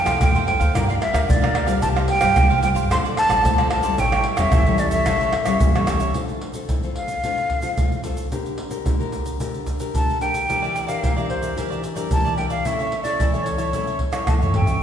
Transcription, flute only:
0.00 0.21 G5 loud
0.22 0.46 G5 medium
0.47 0.85 G5 medium
0.89 0.95 F5 medium
1.01 1.27 E5 medium
1.29 1.67 D5 medium
1.82 1.88 A5 loud
2.09 2.60 G5 loud
2.63 2.70 G5 loud
2.92 2.98 C6 loud
3.18 3.68 A5 loud
3.71 4.01 A5 loud
4.00 4.26 G5 loud
4.38 4.81 E5 loud
4.79 4.91 D5 medium
4.92 5.83 E5 medium
6.95 8.00 F5 medium
9.95 10.20 A5 medium
10.21 10.90 G5 medium
10.89 11.29 F5 medium
11.30 11.80 C5 medium
12.12 12.36 A5 medium
12.37 12.49 G5 medium
12.50 12.67 F5 medium
12.66 13.02 E5 medium
13.03 13.45 D5 medium
13.44 14.26 C#5 medium
14.28 14.34 A5 medium
14.54 14.83 G5 medium

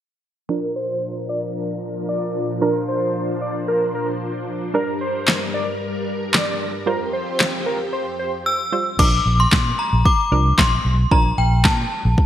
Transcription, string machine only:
0.49 4.70 A#2 medium
0.49 4.70 F3 medium
0.49 6.83 D4 medium
0.49 2.60 A#4 medium
2.62 4.72 C5 medium
4.74 6.85 G2 medium
4.74 6.84 G3 medium
4.74 6.84 A#4 medium
6.87 8.97 F2 medium
6.87 8.97 F3 medium
6.87 8.97 C4 medium
6.87 8.97 G4 medium

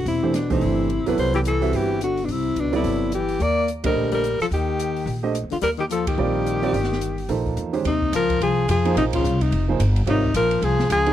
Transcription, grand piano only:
0.23 0.33 E3 medium
0.23 0.33 A3 medium
0.23 0.33 D4 medium
0.23 0.33 G4 medium
0.23 0.33 C5 medium
0.50 0.87 E3 medium
0.50 0.87 A3 medium
0.50 0.87 D4 medium
0.50 0.87 G4 medium
0.50 0.88 C5 medium
1.06 1.43 F#3 medium
1.06 1.43 B3 medium
1.06 1.43 E4 medium
1.06 1.44 A4 medium
1.06 1.44 B4 medium
1.61 1.98 G3 medium
1.61 1.99 C4 medium
1.61 1.99 F#4 medium
1.61 1.99 B4 medium
1.61 1.99 E5 medium
2.72 3.10 F#3 medium
2.72 3.10 B3 medium
2.72 3.10 E4 medium
2.72 3.10 A4 medium
2.72 3.10 D5 medium
3.83 4.21 D3 medium
3.83 4.21 A3 medium
3.83 4.21 G4 medium
3.83 4.22 C5 medium
3.83 4.22 D#5 medium
5.23 5.33 A3 medium
5.23 5.34 D4 medium
5.23 5.34 G4 medium
5.23 5.34 C5 medium
5.23 5.34 D#5 medium
6.18 6.59 G3 medium
6.18 6.59 C4 medium
6.18 6.60 F4 medium
6.18 6.60 A#4 medium
6.18 6.60 D5 medium
6.62 6.73 G3 medium
6.62 6.73 C4 medium
6.62 6.73 F4 medium
6.62 6.73 A#4 medium
6.62 6.73 D5 medium
7.29 7.70 F3 medium
7.29 7.70 A#3 medium
7.29 7.71 D#4 medium
7.29 7.71 A4 medium
7.29 7.71 C5 medium
7.73 7.84 D#3 medium
7.73 7.84 G#3 medium
7.73 7.84 C#4 medium
7.73 7.84 G4 medium
7.73 7.84 C5 medium
8.85 9.22 F3 medium
8.85 9.22 A#3 medium
8.85 9.22 D#4 medium
8.85 9.22 G#4 medium
8.85 9.23 C5 medium
9.68 9.79 F3 medium
9.68 9.79 A#3 medium
9.68 9.79 D#4 medium
9.68 9.79 G#4 medium
9.68 9.79 C5 medium
10.06 10.22 G3 medium
10.06 10.22 C4 medium
10.06 10.22 F4 medium
10.06 10.22 A#4 medium
10.06 10.22 C#5 medium
11.07 11.12 D#3 medium
11.07 11.12 G#3 medium
11.07 11.12 C#4 medium
11.07 11.12 G4 medium
11.07 11.12 A#4 medium

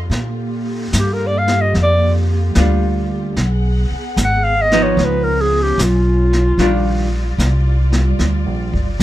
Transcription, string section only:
0.10 3.34 D3 medium
0.10 3.34 A#3 medium
0.10 3.33 F4 medium
0.10 3.34 G4 medium
3.36 6.54 B3 medium
3.36 4.96 G#4 medium
3.36 4.96 F#5 medium
4.96 6.56 C#4 medium
4.96 9.03 F4 medium
6.57 9.03 G3 medium
6.57 9.03 D5 medium

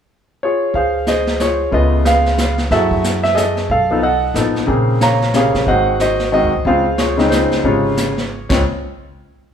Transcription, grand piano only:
0.43 0.92 F4 medium
0.43 0.75 G#4 soft
0.43 0.73 C#5 medium
0.75 1.07 G#4 medium
0.75 1.08 C5 medium
0.75 1.05 F5 medium
1.08 1.40 G#4 medium
1.08 1.58 C5 medium
1.08 1.41 D#5 medium
1.41 1.71 F4 soft
1.41 1.71 G#4 soft
1.41 1.71 C#5 medium
1.71 2.63 C#3 medium
1.71 2.63 A3 medium
1.71 2.64 B3 medium
1.71 2.64 F4 medium
1.71 2.04 G#4 medium
1.71 2.04 B4 soft
1.71 2.07 D#5 medium
2.05 2.55 G#4 medium
2.05 2.55 B4 medium
2.05 2.56 F5 medium
2.71 3.63 F#3 medium
2.71 3.63 A3 medium
2.71 3.63 E4 medium
2.71 3.63 F#4 medium
2.71 3.21 G#4 medium
2.71 3.21 A4 medium
2.71 3.02 E5 medium
3.23 3.36 E5 medium
3.35 3.66 G#4 medium
3.35 3.67 A4 medium
3.35 3.67 D#5 medium
3.71 3.91 A4 medium
3.71 4.01 F5 medium
3.91 4.02 F3 medium
3.91 4.02 B3 medium
3.91 4.02 D#4 soft
3.91 4.02 A4 medium
4.03 4.36 A4 medium
4.03 4.52 D#5 medium
4.03 4.34 F#5 medium
4.35 4.68 F3 medium
4.35 4.68 B3 soft
4.35 4.69 D#4 medium
4.35 4.69 A4 medium
4.67 5.17 C#3 medium
4.67 5.17 A#3 medium
4.67 5.17 C4 medium
4.67 5.17 G#4 medium
5.02 5.34 C#5 medium
5.02 5.34 F5 medium
5.02 5.32 A#5 medium
5.34 5.67 C3 medium
5.34 5.67 C#3 medium
5.34 5.67 A#3 medium
5.34 5.68 G#4 medium
5.34 5.65 C#5 medium
5.34 5.69 F5 medium
5.68 6.16 D#3 medium
5.68 6.16 G#3 soft
5.68 6.17 C4 soft
5.68 6.01 F#4 medium
5.68 6.00 C5 medium
5.68 6.00 D#5 medium
5.68 5.98 F#5 medium
6.01 6.33 F#4 medium
6.01 6.33 C5 medium
6.01 6.31 D#5 medium
6.32 6.51 D#3 medium
6.32 6.51 G#3 medium
6.32 6.51 C4 medium
6.32 6.52 F#4 medium
6.32 6.64 C5 medium
6.32 6.67 D#5 medium
6.66 6.84 C#3 medium
6.66 6.84 G#3 medium
6.66 6.84 C4 medium
6.66 6.85 F4 medium
6.66 6.98 G#4 medium
6.66 7.16 C5 medium
6.66 7.00 F5 medium
6.98 7.30 F4 medium
6.98 7.31 G#4 medium
6.98 7.32 C#5 medium
7.17 7.61 C#3 medium
7.17 7.61 G#3 medium
7.17 7.61 C4 medium
7.17 7.62 D#4 medium
7.30 7.65 F4 medium
7.30 7.65 G#4 soft
7.30 7.61 C5 medium
7.64 8.14 C3 medium
7.64 8.13 C#3 medium
7.64 8.13 G#3 medium
7.64 8.14 F4 medium
7.64 8.47 G#4 soft
7.64 8.46 C#5 medium
8.49 8.61 C#3 medium
8.49 8.62 G#3 medium
8.49 8.62 C4 medium
8.49 8.62 F4 medium
8.49 8.61 C#5 medium

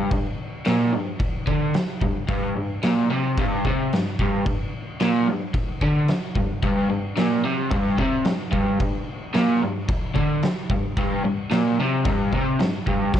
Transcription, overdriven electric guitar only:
0.00 0.11 G2 medium
0.12 0.34 G2 medium
0.66 0.92 A#2 medium
0.93 1.15 G2 medium
1.20 muted overdriven electric guitar stroke medium
1.47 1.73 D3 medium
1.75 muted overdriven electric guitar stroke medium
2.02 2.23 G2 medium
2.28 2.55 G2 loud
2.57 2.78 G2 medium
2.84 3.10 A#2 medium
3.11 3.37 C3 loud
3.38 3.64 G2 loud
3.65 3.91 C3 medium
3.94 4.14 G2 medium
4.21 4.45 G2 loud
4.46 4.68 G2 medium
5.01 5.27 A#2 loud
5.28 5.49 G2 medium
5.55 muted overdriven electric guitar stroke medium
5.83 6.08 D3 loud
6.09 muted overdriven electric guitar stroke medium
6.36 6.58 G2 medium
6.63 6.89 G2 loud
6.90 7.12 G2 medium
7.17 7.43 A#2 medium
7.44 7.71 C3 loud
7.71 7.97 G2 loud
7.98 8.25 C3 loud
8.26 8.48 G2 medium
8.51 8.79 G2 loud
8.80 9.02 G2 medium
9.34 9.61 A#2 loud
9.62 9.84 G2 medium
9.89 muted overdriven electric guitar stroke medium
10.15 10.42 D3 loud
10.43 muted overdriven electric guitar stroke medium
10.71 10.93 G2 medium
10.98 11.24 G2 loud
11.25 11.47 G2 medium
11.51 11.78 A#2 medium
11.80 12.06 C3 loud
12.05 12.32 G2 loud
12.33 12.59 C3 loud
12.59 12.82 G2 medium
12.87 13.13 G2 loud
13.14 13.20 G2 medium

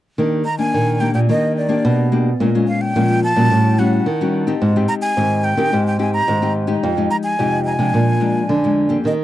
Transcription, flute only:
0.45 0.58 A#5 medium
0.59 1.02 G#5 loud
1.00 1.13 G5 medium
1.14 1.20 G5 medium
1.30 1.56 D#5 medium
1.57 2.09 D5 medium
2.68 2.83 F5 medium
2.81 3.23 G5 loud
3.24 3.80 A5 loud
3.79 4.34 F#5 medium
4.88 4.94 A#5 medium
5.02 5.46 G#5 loud
5.44 5.86 G5 loud
5.87 6.00 G5 medium
6.00 6.13 G#5 medium
6.14 6.53 A#5 medium
7.11 7.17 A#5 medium
7.24 7.63 G#5 medium
7.65 8.72 G#5 medium
9.07 9.13 D#5 medium

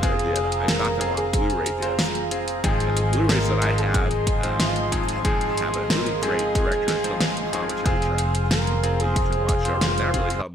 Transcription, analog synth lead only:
0.03 0.70 G#4 loud
0.68 1.17 A#4 loud
1.17 1.25 G#4 medium
1.34 1.95 G#4 loud
1.99 2.44 F4 loud
2.64 3.31 G#4 loud
3.29 3.80 A#4 loud
3.78 3.94 G#4 medium
3.94 4.56 G#4 loud
4.60 5.05 F4 medium
5.25 5.92 G#4 loud
5.90 6.24 A#4 loud
6.23 6.55 G#4 medium
6.55 7.49 G#4 medium
7.86 8.47 G#4 loud
8.51 9.01 A#4 medium
9.00 9.15 G#4 medium
9.16 9.76 G#4 loud
9.74 9.83 G4 medium
9.81 10.30 F4 medium

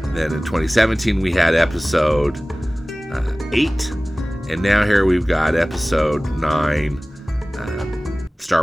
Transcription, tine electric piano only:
0.00 0.02 C#3 medium
0.00 0.86 C#3 medium
0.00 0.04 G#3 medium
0.00 0.87 G#3 medium
0.00 0.05 B3 medium
0.00 0.06 E4 medium
0.05 0.87 B3 medium
0.05 0.11 E4 medium
0.12 0.91 F#4 medium
1.32 1.95 C#3 loud
1.32 1.96 G#3 medium
1.32 1.96 B3 medium
1.32 1.97 E4 loud
2.09 2.93 C3 medium
2.09 2.94 G3 medium
2.09 2.94 A#3 medium
2.09 2.95 D#4 loud
3.39 4.02 C3 medium
3.39 4.02 G3 medium
3.39 4.03 A#3 medium
3.39 4.04 D#4 medium
4.16 5.00 A#2 medium
4.16 5.01 G3 medium
4.16 5.01 A#3 medium
4.16 5.02 C5 medium
5.46 6.09 C3 medium
5.46 6.09 G3 medium
5.46 5.73 A#3 medium
5.46 5.74 C4 loud
5.73 5.86 D#4 medium
5.73 5.86 A4 medium
5.87 5.99 D4 medium
5.87 5.98 G4 medium
5.99 6.12 C4 medium
5.99 6.12 F4 medium
6.13 6.37 A#3 medium
6.13 6.37 D#4 medium
6.23 7.07 C#3 medium
6.23 7.07 G#3 medium
6.23 7.08 B3 medium
6.23 7.09 E4 medium
7.53 8.16 C#3 medium
7.53 8.16 G#3 medium
7.53 8.17 B3 medium
7.53 8.17 D#4 medium

